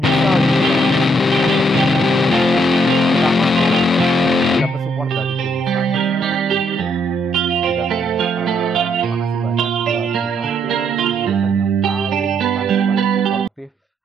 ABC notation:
X:1
M:4/4
L:1/16
Q:1/4=107
K:Cdor
V:1 name="Clean electric guitar"
[C,E,G,CG]3 [G,CG] [C,E,G,CG]2 [E,G,CG]3 [G,CG] [E,G,CG]2 [C,E,G,CG]3 [G,CG] | [F,,C,F,A,CF]3 [F,A,CF] [F,,C,F,A,CF]2 [F,A,CF]3 [F,A,CF] [F,A,CF]2 [F,,C,F,A,CF]3 [F,A,CF] | C,4 G2 C2 G,2 E,2 G,2 G2 | F,,4 F2 C2 A,2 F,2 A,2 F2 |
B,,4 F2 D2 B,2 D,2 B,2 F2 | G,,4 G2 D2 =B,2 G,2 B,2 G2 |]
V:2 name="Distorted electric guitar"
[C,E,G,CG]2 [C,E,G,CG]2 [C,E,G,CG]2 [C,E,G,CG]2 [C,E,G,CG]2 [C,E,G,CG]2 [C,E,G,CG]2 [C,E,G,CG]2 | [F,A,CF]2 [F,A,CF]2 [F,A,CF]2 [F,A,CF]2 [F,A,CF]2 [F,A,CF]2 [F,A,CF]2 [F,A,CF]2 | z16 | z16 |
z16 | z16 |]